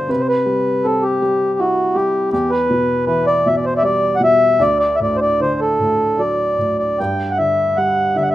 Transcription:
Already playing: B2 D3 D4 C5
0.09 C3 B4
0.20 C5
0.28 B4
0.46 G3
0.84 C4 A4
1.03 G4
1.22 G3
1.59 E4 F#4
1.94 G3 G4
2.31 E2 G4
2.50 B4
2.70 B2
3.06 E3 B4
3.26 D5
3.46 B2 E5
3.57 D5
3.66 C5
3.76 D5 E5
3.83 G3 D5
4.16 F#5
4.20 B2
4.24 E5
4.59 D2 D5
4.80 D5
4.95 E5
5.00 A2 D5
5.16 C5
5.21 D5
5.40 D3 C5
5.61 A4
5.80 A2
6.18 F#3 D5
6.58 A2
6.79 D5
6.99 G2 G5
7.31 F#5
7.38 D3 E5
7.77 G3 F#5
8.16 D3 E5
8.23 F#5
8.30 E5

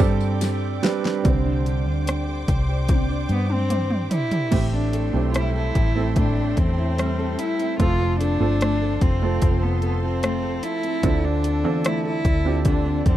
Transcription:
Already playing: C4 D4 G4 D5 G5 D6
0.00 G2 G3 C4 D4 G4 A4 C5, tambourine
0.20 tambourine
0.41 G4, snare, ride, tambourine
0.83 G3 C4 D4 G4 B4 C5, snare, ride, tambourine
1.05 snare
1.24 C2 D3 G3 C4 C5 D5 G5 D6, kick, closed hi-hat
1.46 D4
1.66 G4, closed hi-hat
1.87 D2 D4
2.07 C5, cross-stick, closed hi-hat
2.28 G4
2.48 C2 C5, kick, cross-stick, closed hi-hat
2.69 G4
2.89 C4, kick, closed hi-hat, high tom
3.09 D4
3.29 G2 B3 G4, closed hi-hat
3.50 C4 D4, mid tom
3.70 C5, closed hi-hat, mid tom
3.90 G4, mid tom
4.11 E4 C5, closed hi-hat, floor tom
4.31 G4, closed hi-hat, floor tom
4.51 A1 A2 A3 C4 E4 G4 A4 E5 G5 C6, kick, closed hi-hat, crash
4.73 C4 D4
4.93 A4, closed hi-hat
5.13 B1 A3 C4 E4 G4
5.31 G3 F4, closed hi-hat
5.36 E4, cross-stick
5.56 E4 A4
5.75 A1 E4, kick, cross-stick, closed hi-hat
5.95 A3 C4 E4 A4
6.16 A2 D4, kick, closed hi-hat
6.37 C4
6.57 E2 C4 A4, kick, closed hi-hat
6.78 E4
6.98 G3, cross-stick, closed hi-hat
7.19 A4
7.39 E4, closed hi-hat
7.59 C4, closed hi-hat
7.79 F1 F3 A3 C4 F4 A4 C5 A5 C6, kick, closed hi-hat
8.00 C4
8.20 D4 A4, closed hi-hat
8.40 G1 A3 C4 F4 A4
8.61 A3, cross-stick, closed hi-hat
8.82 A4
9.01 F1 C4 F4, kick, closed hi-hat
9.22 A3 C4 F4 A4
9.42 F1 F3, kick, closed hi-hat
9.62 B3 C4
9.82 B3 A4, closed hi-hat
10.03 C4 F4
10.23 A3, cross-stick, closed hi-hat
10.43 A4
10.63 E4, closed hi-hat
10.83 C4, closed hi-hat
11.03 D2 D3 C4 D4 F4 A4 D5, kick, closed hi-hat
11.24 C4 D4
11.44 A4, closed hi-hat
11.64 E2 C4 D4 F4 A4
11.84 A3 E4, cross-stick, closed hi-hat
12.05 E4 A4
12.25 D2, kick, cross-stick, closed hi-hat
12.45 C4 D4 F4 G4
12.65 D3 D4, kick, closed hi-hat
12.86 C4
13.06 F2 C4 A4, kick, closed hi-hat

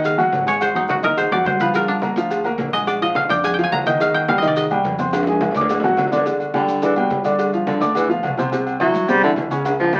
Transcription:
Already playing: D#2 D#3 D#4 D#5 F#5 G#5 A#5
0.04 F5, cowbell, high conga, low agogo, maracas
0.18 F#3 F#4 F#5, high conga, low agogo, maracas
0.32 G#1, cowbell, high conga, low timbale, maracas
0.46 G#3 G#4 C#5 G#5, cowbell, high conga, low agogo, maracas
0.61 C5, cowbell, high conga, low agogo, maracas
0.74 F#3 D#4 F#4 F#5, high conga, maracas
0.89 F#4, cowbell, high conga, low timbale, low agogo, maracas
1.03 D#2 D#4 A#4 D#5 D#6, high conga, maracas
1.17 C5, cowbell, high conga, low conga, low agogo, maracas
1.31 F2 F#3 F#4 D5 F#5, high conga, low conga, maracas
1.45 G2 C5, cowbell, high conga, low timbale, low agogo, maracas
1.59 F3 F4 B4 F5, high conga, low agogo, maracas
1.74 F3 F4 A#4 F5, cowbell, high conga, low agogo, maracas
1.88 D4, high conga, low agogo, maracas
2.02 A#3 A#4 A#5, cowbell, high conga, low timbale, low agogo, maracas
2.16 D2 F3 F4 F5, high conga, maracas
2.30 cowbell, high conga, low agogo, maracas
2.44 A#3 A#4 A#5, high conga, low agogo, maracas
2.58 A#1, cowbell, high conga, low timbale, maracas
2.73 G#3 G#4 D#5 G#5, cowbell, low agogo, maracas
2.87 D5, cowbell, high conga, low agogo, maracas
3.01 F3 F4 D#5 F5, high conga, maracas
3.15 F5, cowbell, high conga, low timbale, low agogo, maracas
3.29 F2 D4 D5 G5 D6, high conga, maracas
3.44 G#5, cowbell, high conga, low conga, low agogo, maracas
3.54 G5, high conga
3.58 F3 F4 F5, maracas
3.64 G#5
3.72 D#2 A#5, cowbell, high conga, low timbale, low agogo, maracas
3.86 D#3 D#4 D#5 G5, high conga, low agogo, maracas
4.00 D#3 D#4 D#5 F5, cowbell, low agogo, maracas
4.14 G5, high conga, low agogo, maracas
4.28 G3 G4 F5 G5, cowbell, high conga, low timbale, low agogo, maracas
4.38 D#3 D#5
4.42 C2 D#4 D#5, high conga, maracas
4.48 D5
4.56 D#5, cowbell, high conga, low agogo, maracas
4.70 G3 G4 G5, high conga, low agogo, maracas
4.84 F2, cowbell, high conga, low timbale, maracas
4.98 C4 C5 C6, cowbell, high conga, low agogo, maracas
5.13 cowbell, high bongo, high timbale, low agogo, maracas
5.23 high conga, high timbale, maracas
5.27 G#3 G#4 G#5, high bongo
5.32 high timbale
5.41 cowbell, high bongo, high conga, high timbale, low agogo, maracas
5.51 D2, high conga, low timbale
5.55 D4 D5 D6, high bongo, maracas
5.61 low timbale
5.69 cowbell, high conga, low conga, low timbale, low agogo, maracas
5.80 A1 F#3, low bongo, low timbale, maracas
5.84 F#4 F#5
5.97 G1, cowbell, low bongo, high conga, low timbale, low agogo, maracas
6.08 low timbale
6.12 D3 D4 D5, low bongo, high conga, low agogo, maracas
6.17 low timbale
6.26 D3 D4 D5, cowbell, low agogo, maracas
6.40 high conga, low agogo, maracas
6.54 D3 G3 G4 G5, cowbell, high conga, low timbale, low agogo, maracas
6.68 G2, high conga, maracas
6.82 D3 E3 D4 D5, cowbell, high conga, low agogo, maracas
6.96 B2 G3 G4 G5, high conga, low agogo, maracas
7.10 G2, cowbell, high conga, low timbale, maracas
7.24 D3 D4 D5, cowbell, low agogo, maracas
7.39 cowbell, low agogo, maracas
7.53 F3 F4 F5, high conga, maracas
7.67 D3, cowbell, high conga, low timbale, low agogo, maracas
7.81 D2 D4 D5 D6, high conga, maracas
7.95 E3, cowbell, high conga, low conga, low agogo, maracas
8.09 B2 F3 F4 F5, high conga, low conga, maracas
8.23 C2, cowbell, high conga, low timbale, low agogo, maracas
8.37 C3 C4 C5, high conga, low agogo, maracas
8.52 C3 C4 C5, cowbell, low agogo, maracas
8.67 low agogo, maracas
8.80 E3 F#3 E4 E5, cowbell, high conga, low timbale, low agogo, maracas
8.94 G2, high conga, maracas
9.08 C3 G3 C4 C5, cowbell, high conga, low agogo, maracas
9.22 D3 E3 E4 E5, high conga, low agogo, maracas
9.36 C#2, cowbell, high conga, low timbale, maracas
9.50 C#3 C#4 C#5, cowbell, high conga, low agogo, maracas
9.65 cowbell, high conga, high timbale, low agogo, maracas
9.79 F3 F4 F5, maracas
9.84 high timbale
9.93 G3, cowbell, high conga, low timbale, low agogo, maracas

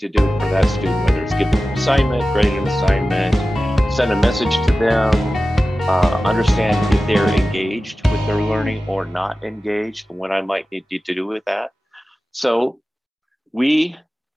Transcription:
0.17 G#1 G#4 C5, kick, closed hi-hat
0.40 F#4 A#4, open hi-hat
0.63 G#4 C5, kick, snare, closed hi-hat
0.85 A#1 F#4 A#4, open hi-hat
1.08 D#4 G#4, kick, closed hi-hat
1.30 G#1 D#4 F#4, open hi-hat
1.53 C2 D#4 G#4, kick, snare, closed hi-hat
1.76 C2 D#4 F#4, open hi-hat
1.98 C#2 G#4 C5, kick, closed hi-hat
2.20 F#4 A#4, open hi-hat
2.43 G#4 C5, kick, snare, closed hi-hat
2.64 C#2 F#4 A#4, open hi-hat
2.88 C2 F4 G#4, kick, closed hi-hat
3.10 A#1 D#4 F#4, open hi-hat
3.32 G#1 F4 G#4, kick, snare, closed hi-hat
3.55 C#2 C#4 E4, open hi-hat
3.78 G#4 C5, kick, closed hi-hat
4.00 F#4 A#4, open hi-hat
4.23 G#4 C5, kick, snare, closed hi-hat
4.45 D#2 F#4 A#4, open hi-hat
4.68 E4 G#4, kick, closed hi-hat
4.90 C#2 D#4 F#4, open hi-hat
5.12 C#2 E4 G#4, kick, snare, closed hi-hat
5.34 E1 D#4 F#4, open hi-hat
5.57 F#1 F#4 C5, kick, closed hi-hat
5.79 F#4 A#4, open hi-hat
6.02 F#4 C5, kick, snare, closed hi-hat
6.25 A#1 F#4 A#4, open hi-hat
6.47 A#1 D#4 G#4, kick, snare
6.69 G#1 D#4 F#4, snare
6.82 snare
6.91 F#1 D#4 G#4, kick, snare
7.14 F#1 D#4 F#4, snare
7.26 snare
7.37 G#1 D#4, kick, snare
8.04 G#1 D#4, kick, crash

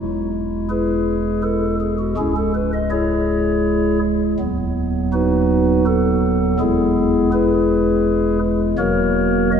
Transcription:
Already playing: E1 E2 G#3 E4
0.70 E4 G#4 B4
1.43 A4
1.81 G#4
1.99 F#4
2.17 C#1 C#2 G#3 C#4 E4 G#4
2.37 A4
2.55 B4
2.74 D#5
2.91 E4 G#4 C#5
4.39 D#1 D#2 F#3 B3
5.13 D#4 F#4 B4
5.86 A4
6.59 E1 E2 G#3 B3 E4 G#4
7.33 E4 G#4 B4
8.78 E1 E2 F#3 A#3 F#4 A#4 C#5
9.52 D#5

